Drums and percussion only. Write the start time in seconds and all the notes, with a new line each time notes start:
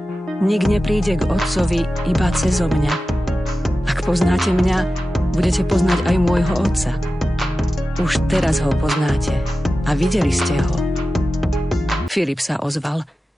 0.65 kick, closed hi-hat
1.03 closed hi-hat
1.21 kick, closed hi-hat
1.40 clap, closed hi-hat
1.59 kick, closed hi-hat
1.64 closed hi-hat
1.68 closed hi-hat
1.73 closed hi-hat
1.78 closed hi-hat
1.96 closed hi-hat
2.15 kick, closed hi-hat
2.34 clap, closed hi-hat
2.39 closed hi-hat
2.43 kick, closed hi-hat
2.48 closed hi-hat
2.53 closed hi-hat
2.71 kick
2.90 clap, closed hi-hat
3.08 kick, closed hi-hat
3.28 kick, closed hi-hat
3.46 open hi-hat
3.65 kick, closed hi-hat
4.03 closed hi-hat
4.21 kick, closed hi-hat
4.40 clap, closed hi-hat
4.59 kick, closed hi-hat
4.64 closed hi-hat
4.68 closed hi-hat
4.73 closed hi-hat
4.78 closed hi-hat
4.96 closed hi-hat
5.15 kick, closed hi-hat
5.34 closed hi-hat
5.43 kick
5.53 closed hi-hat
5.71 kick, open hi-hat
5.90 clap, closed hi-hat
6.08 kick, closed hi-hat
6.28 kick, closed hi-hat
6.37 cross-stick
6.46 closed hi-hat
6.56 closed hi-hat
6.65 kick, closed hi-hat
7.03 closed hi-hat
7.21 kick, closed hi-hat
7.40 clap, closed hi-hat
7.59 kick, closed hi-hat
7.64 closed hi-hat
7.68 closed hi-hat
7.73 closed hi-hat
7.78 closed hi-hat
7.96 closed hi-hat
8.15 kick, closed hi-hat
8.34 clap, closed hi-hat
8.39 closed hi-hat
8.43 kick, closed hi-hat
8.48 closed hi-hat
8.53 closed hi-hat
8.71 kick
8.90 clap, closed hi-hat
9.08 kick, closed hi-hat
9.28 kick, closed hi-hat
9.46 open hi-hat
9.65 kick, closed hi-hat
10.03 closed hi-hat
10.21 kick, closed hi-hat
10.40 clap, closed hi-hat
10.59 kick, closed hi-hat
10.64 closed hi-hat
10.68 closed hi-hat
10.73 closed hi-hat
10.78 closed hi-hat
10.96 closed hi-hat
11.15 kick, closed hi-hat
11.34 closed hi-hat
11.43 kick
11.53 closed hi-hat
11.71 kick, open hi-hat
11.90 clap, closed hi-hat